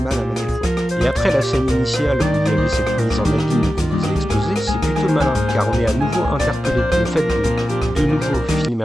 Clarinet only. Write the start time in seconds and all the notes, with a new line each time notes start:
0.11 G4
0.37 G#4
0.65 A#4
0.91 C5
1.17 D5
1.43 G4
1.70 A#4
1.95 C5
2.22 D5
2.47 C5
2.99 A#4
3.18 G#4
3.27 G4
3.79 F4
4.05 G4
4.57 A#4
4.83 A#4
5.09 C5
6.39 D5
6.65 C5
6.91 C5
7.17 A#4
7.69 G4
7.96 A#4
8.22 C5
8.34 A#4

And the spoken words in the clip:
mal à manier le fouet. Et après la scène initiale où il y avait cette mise en abîme qu'on vous a exposée, c'est plutôt malin, car on est à nouveau interpellé. Le fait de de nouveau filmer